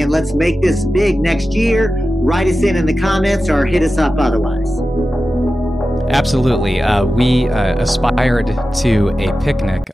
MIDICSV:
0, 0, Header, 1, 7, 480
1, 0, Start_track
1, 0, Key_signature, 4, "minor"
1, 0, Tempo, 689655
1, 1408, Time_signature, 4, 2, 24, 8
1, 6849, End_track
2, 0, Start_track
2, 0, Title_t, "Clean electric guitar"
2, 0, Program_c, 0, 27
2, 0, Note_on_c, 0, 69, 83
2, 448, Note_off_c, 0, 69, 0
2, 451, Note_on_c, 0, 66, 84
2, 686, Note_off_c, 0, 66, 0
2, 689, Note_on_c, 0, 68, 84
2, 1167, Note_off_c, 0, 68, 0
2, 1170, Note_on_c, 0, 66, 77
2, 1409, Note_on_c, 0, 64, 84
2, 1416, Note_off_c, 0, 66, 0
2, 2581, Note_off_c, 0, 64, 0
2, 2611, Note_on_c, 0, 63, 72
2, 2844, Note_off_c, 0, 63, 0
2, 2847, Note_on_c, 0, 64, 78
2, 3325, Note_on_c, 0, 71, 94
2, 3342, Note_off_c, 0, 64, 0
2, 3806, Note_off_c, 0, 71, 0
2, 3809, Note_on_c, 0, 68, 77
2, 4032, Note_off_c, 0, 68, 0
2, 4052, Note_on_c, 0, 71, 80
2, 4530, Note_off_c, 0, 71, 0
2, 4532, Note_on_c, 0, 68, 79
2, 4901, Note_off_c, 0, 68, 0
2, 4901, Note_on_c, 0, 66, 79
2, 5009, Note_off_c, 0, 66, 0
2, 5012, Note_on_c, 0, 71, 78
2, 5241, Note_off_c, 0, 71, 0
2, 5250, Note_on_c, 0, 71, 78
2, 6661, Note_off_c, 0, 71, 0
2, 6849, End_track
3, 0, Start_track
3, 0, Title_t, "Vibraphone"
3, 0, Program_c, 1, 11
3, 0, Control_c, 1, 64, 127
3, 0, Note_on_c, 1, 61, 59
3, 0, Note_on_c, 1, 66, 59
3, 3305, Note_off_c, 1, 61, 0
3, 3311, Note_off_c, 1, 66, 0
3, 3316, Note_on_c, 1, 59, 68
3, 3329, Note_on_c, 1, 63, 59
3, 3336, Control_c, 1, 64, 0
3, 3341, Note_on_c, 1, 64, 59
3, 3355, Note_on_c, 1, 68, 67
3, 3466, Control_c, 1, 64, 127
3, 6849, Note_off_c, 1, 59, 0
3, 6849, Note_off_c, 1, 63, 0
3, 6849, Note_off_c, 1, 64, 0
3, 6849, Note_off_c, 1, 68, 0
3, 6849, End_track
4, 0, Start_track
4, 0, Title_t, "Harp"
4, 0, Program_c, 2, 46
4, 0, Note_on_c, 2, 59, 64
4, 0, Note_on_c, 2, 61, 64
4, 207, Note_on_c, 2, 73, 79
4, 448, Note_on_c, 2, 56, 70
4, 684, Note_off_c, 2, 73, 0
4, 687, Note_on_c, 2, 73, 59
4, 923, Note_off_c, 2, 61, 0
4, 926, Note_on_c, 2, 61, 67
4, 1310, Note_on_c, 2, 66, 61
4, 1547, Note_off_c, 2, 61, 0
4, 1549, Note_on_c, 2, 61, 66
4, 1787, Note_off_c, 2, 59, 0
4, 1790, Note_on_c, 2, 59, 62
4, 2017, Note_off_c, 2, 73, 0
4, 2122, Note_on_c, 2, 73, 85
4, 2358, Note_off_c, 2, 56, 0
4, 2366, Note_on_c, 2, 56, 65
4, 2605, Note_off_c, 2, 73, 0
4, 2608, Note_on_c, 2, 73, 59
4, 2844, Note_off_c, 2, 61, 0
4, 2846, Note_on_c, 2, 61, 62
4, 3006, Note_off_c, 2, 66, 0
4, 3232, Note_on_c, 2, 66, 63
4, 3363, Note_off_c, 2, 56, 0
4, 3465, Note_off_c, 2, 61, 0
4, 3468, Note_on_c, 2, 61, 66
4, 3709, Note_off_c, 2, 59, 0
4, 3712, Note_on_c, 2, 59, 65
4, 3939, Note_off_c, 2, 73, 0
4, 4049, Note_on_c, 2, 73, 81
4, 4288, Note_on_c, 2, 56, 64
4, 4525, Note_off_c, 2, 73, 0
4, 4527, Note_on_c, 2, 73, 60
4, 4765, Note_off_c, 2, 61, 0
4, 4768, Note_on_c, 2, 61, 65
4, 4928, Note_off_c, 2, 66, 0
4, 5154, Note_on_c, 2, 66, 65
4, 5391, Note_off_c, 2, 61, 0
4, 5394, Note_on_c, 2, 61, 64
4, 5632, Note_off_c, 2, 59, 0
4, 5634, Note_on_c, 2, 59, 61
4, 5858, Note_off_c, 2, 73, 0
4, 5971, Note_on_c, 2, 73, 82
4, 6200, Note_off_c, 2, 56, 0
4, 6208, Note_on_c, 2, 56, 65
4, 6447, Note_off_c, 2, 73, 0
4, 6450, Note_on_c, 2, 73, 60
4, 6686, Note_off_c, 2, 61, 0
4, 6689, Note_on_c, 2, 61, 70
4, 6849, Note_off_c, 2, 56, 0
4, 6849, Note_off_c, 2, 59, 0
4, 6849, Note_off_c, 2, 61, 0
4, 6849, Note_off_c, 2, 66, 0
4, 6849, Note_off_c, 2, 73, 0
4, 6849, End_track
5, 0, Start_track
5, 0, Title_t, "String section"
5, 0, Program_c, 3, 48
5, 0, Note_on_c, 3, 54, 67
5, 0, Note_on_c, 3, 64, 64
5, 1392, Note_off_c, 3, 64, 0
5, 1405, Note_on_c, 3, 66, 59
5, 3303, Note_off_c, 3, 54, 0
5, 3307, Note_off_c, 3, 66, 0
5, 3323, Note_on_c, 3, 59, 61
5, 3325, Note_on_c, 3, 52, 66
5, 3327, Note_on_c, 3, 75, 74
5, 5228, Note_off_c, 3, 75, 0
5, 5253, Note_on_c, 3, 61, 71
5, 6849, Note_off_c, 3, 52, 0
5, 6849, Note_off_c, 3, 59, 0
5, 6849, Note_off_c, 3, 61, 0
5, 6849, End_track
6, 0, Start_track
6, 0, Title_t, "Detuned saw bass"
6, 0, Program_c, 4, 39
6, 0, Note_on_c, 4, 30, 83
6, 3308, Note_off_c, 4, 30, 0
6, 3330, Note_on_c, 4, 28, 80
6, 6849, Note_off_c, 4, 28, 0
6, 6849, End_track
7, 0, Start_track
7, 0, Title_t, "Darbuka"
7, 108, Note_on_c, 9, 63, 22
7, 178, Note_off_c, 9, 63, 0
7, 207, Note_on_c, 9, 63, 68
7, 277, Note_off_c, 9, 63, 0
7, 350, Note_on_c, 9, 63, 32
7, 419, Note_off_c, 9, 63, 0
7, 444, Note_on_c, 9, 63, 39
7, 514, Note_off_c, 9, 63, 0
7, 589, Note_on_c, 9, 63, 19
7, 659, Note_off_c, 9, 63, 0
7, 679, Note_on_c, 9, 63, 74
7, 748, Note_off_c, 9, 63, 0
7, 825, Note_on_c, 9, 63, 32
7, 895, Note_off_c, 9, 63, 0
7, 916, Note_on_c, 9, 63, 40
7, 986, Note_off_c, 9, 63, 0
7, 1062, Note_on_c, 9, 63, 22
7, 1131, Note_off_c, 9, 63, 0
7, 1157, Note_on_c, 9, 63, 72
7, 1227, Note_off_c, 9, 63, 0
7, 1302, Note_on_c, 9, 63, 29
7, 1371, Note_off_c, 9, 63, 0
7, 1404, Note_on_c, 9, 63, 43
7, 1474, Note_off_c, 9, 63, 0
7, 1552, Note_on_c, 9, 63, 22
7, 1622, Note_off_c, 9, 63, 0
7, 1640, Note_on_c, 9, 63, 74
7, 1709, Note_off_c, 9, 63, 0
7, 1786, Note_on_c, 9, 63, 37
7, 1856, Note_off_c, 9, 63, 0
7, 1883, Note_on_c, 9, 63, 44
7, 1952, Note_off_c, 9, 63, 0
7, 2030, Note_on_c, 9, 63, 25
7, 2100, Note_off_c, 9, 63, 0
7, 2127, Note_on_c, 9, 63, 69
7, 2197, Note_off_c, 9, 63, 0
7, 2277, Note_on_c, 9, 63, 37
7, 2347, Note_off_c, 9, 63, 0
7, 2375, Note_on_c, 9, 63, 49
7, 2444, Note_off_c, 9, 63, 0
7, 2514, Note_on_c, 9, 63, 21
7, 2583, Note_off_c, 9, 63, 0
7, 2611, Note_on_c, 9, 63, 78
7, 2681, Note_off_c, 9, 63, 0
7, 2752, Note_on_c, 9, 63, 40
7, 2822, Note_off_c, 9, 63, 0
7, 2845, Note_on_c, 9, 63, 50
7, 2914, Note_off_c, 9, 63, 0
7, 2994, Note_on_c, 9, 63, 20
7, 3064, Note_off_c, 9, 63, 0
7, 3087, Note_on_c, 9, 63, 81
7, 3157, Note_off_c, 9, 63, 0
7, 3229, Note_on_c, 9, 63, 36
7, 3298, Note_off_c, 9, 63, 0
7, 3330, Note_on_c, 9, 63, 40
7, 3400, Note_off_c, 9, 63, 0
7, 3470, Note_on_c, 9, 63, 22
7, 3540, Note_off_c, 9, 63, 0
7, 3567, Note_on_c, 9, 63, 77
7, 3637, Note_off_c, 9, 63, 0
7, 3712, Note_on_c, 9, 63, 34
7, 3781, Note_off_c, 9, 63, 0
7, 3811, Note_on_c, 9, 63, 45
7, 3880, Note_off_c, 9, 63, 0
7, 3953, Note_on_c, 9, 63, 26
7, 4022, Note_off_c, 9, 63, 0
7, 4041, Note_on_c, 9, 63, 77
7, 4110, Note_off_c, 9, 63, 0
7, 4194, Note_on_c, 9, 63, 36
7, 4263, Note_off_c, 9, 63, 0
7, 4287, Note_on_c, 9, 63, 47
7, 4356, Note_off_c, 9, 63, 0
7, 4430, Note_on_c, 9, 63, 22
7, 4499, Note_off_c, 9, 63, 0
7, 4525, Note_on_c, 9, 63, 76
7, 4595, Note_off_c, 9, 63, 0
7, 4675, Note_on_c, 9, 63, 37
7, 4744, Note_off_c, 9, 63, 0
7, 4768, Note_on_c, 9, 63, 53
7, 4837, Note_off_c, 9, 63, 0
7, 4917, Note_on_c, 9, 63, 22
7, 4987, Note_off_c, 9, 63, 0
7, 5008, Note_on_c, 9, 63, 80
7, 5077, Note_off_c, 9, 63, 0
7, 5159, Note_on_c, 9, 63, 36
7, 5229, Note_off_c, 9, 63, 0
7, 5249, Note_on_c, 9, 63, 47
7, 5319, Note_off_c, 9, 63, 0
7, 5389, Note_on_c, 9, 63, 21
7, 5459, Note_off_c, 9, 63, 0
7, 5485, Note_on_c, 9, 63, 87
7, 5555, Note_off_c, 9, 63, 0
7, 5627, Note_on_c, 9, 63, 38
7, 5697, Note_off_c, 9, 63, 0
7, 5726, Note_on_c, 9, 63, 45
7, 5796, Note_off_c, 9, 63, 0
7, 5874, Note_on_c, 9, 63, 23
7, 5943, Note_off_c, 9, 63, 0
7, 5969, Note_on_c, 9, 63, 73
7, 6038, Note_off_c, 9, 63, 0
7, 6115, Note_on_c, 9, 63, 31
7, 6185, Note_off_c, 9, 63, 0
7, 6204, Note_on_c, 9, 63, 45
7, 6274, Note_off_c, 9, 63, 0
7, 6353, Note_on_c, 9, 63, 24
7, 6423, Note_off_c, 9, 63, 0
7, 6451, Note_on_c, 9, 63, 70
7, 6521, Note_off_c, 9, 63, 0
7, 6593, Note_on_c, 9, 63, 33
7, 6663, Note_off_c, 9, 63, 0
7, 6698, Note_on_c, 9, 63, 47
7, 6767, Note_off_c, 9, 63, 0
7, 6849, End_track
0, 0, End_of_file